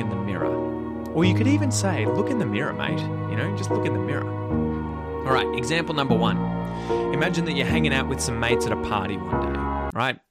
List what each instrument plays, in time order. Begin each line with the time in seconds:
Already playing: grand piano A#2 D#4 F#4 C#5, string section C#4 F#4 A#4
0.41 grand piano D#4 F#4 C#5
1.23 grand piano G#2, string section B3 F#4 B4
2.05 grand piano D#4 F#4 B4
2.88 grand piano D#3
3.70 grand piano D#4 F#4 B4
4.50 grand piano D#2, string section C#4 A#4
5.30 grand piano F#4 A#4
6.09 grand piano A#1, string section F4
6.89 grand piano F4 A#4
7.67 grand piano D#2, string section F#4
8.50 grand piano F#4 A#4
9.32 grand piano C#2, string section C#4 G#4